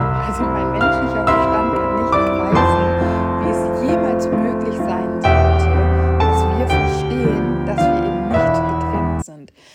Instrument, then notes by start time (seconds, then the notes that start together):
grand piano
Already playing: C2 E5 C6 E6
0.40 G3 C4 E4
0.81 G3 C4 E4 F5 F6
1.27 G3 C4 E4 E5 C6 E6
1.73 G3 C4 E4
2.12 G3 C4 E4 D5 D6
2.52 F2 C6
2.56 F1 C5 A5
3.01 A3 C4 F4
3.44 A3 C4 F4
3.88 A3 C4 F4
4.32 A3 C4 F4
4.79 A3 C4 F4
5.24 E1 E2 G4 E5 G5
5.74 G3 C4 G4
6.20 G3 C4 G4 A4 A5
6.70 D2 G4 G5
7.24 F3 B3 D4
7.78 F3 B3 D4 F4 F5
8.30 E2 E5
8.35 E1 E4 B4
8.93 E3 G#3 B3